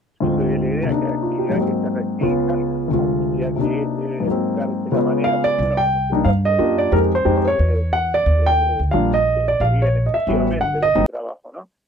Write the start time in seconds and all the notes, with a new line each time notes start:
0.20 D2 G#2 C4 F4
0.83 C3 A#3
0.91 D4 D#4
1.22 F4
1.39 G4
1.50 G#2 F#3
1.57 A#3
1.61 C4
2.21 C#2 C#3 B3 F4
2.88 D2 C3 G#3
2.93 F4
3.56 C3 A#3 D4
3.61 D#4
4.20 G#2 F#3
4.28 A#3 C4
4.92 C#3 G#3 B3 F4
5.24 F5
5.44 D5
5.59 C2
5.77 G5
6.12 G3 A#3 D4 D#4
6.25 G2 F5
6.45 D#5
6.58 F#2 A#3 D4 F4 G4
6.78 D5
6.92 F2 G#3 C4 D#4 G4 A#4
7.15 C5
7.25 F2 G#3 C4 D#4 G4
7.37 C5
7.48 C#5
7.59 E2
7.93 F#5
8.14 D5
8.26 D#2
8.46 G5
8.79 D2
8.91 A#1 G3 A#3 D4 F4 F5
9.14 D#5
9.48 D5
9.60 A#1 F5
9.82 C#5
10.06 D#5
10.14 E5, muted upright bass stroke
10.27 A1 G3 B3 C#4 F#4
10.61 G1 F#5
10.82 D#5
10.95 G#1 G3 A#3 C4 D#4